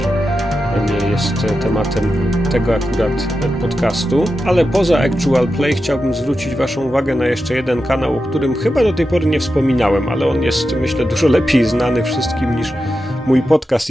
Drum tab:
HH |x--xx--xx--xx--x|x--xx--xx--xx--x|x--xx--xx--xx--x|----------------|
CG |------o---o---o-|------o---o-----|------o---o---o-|----------------|

HH |----------------|----------------|----------------|
CG |----------------|----------------|----------------|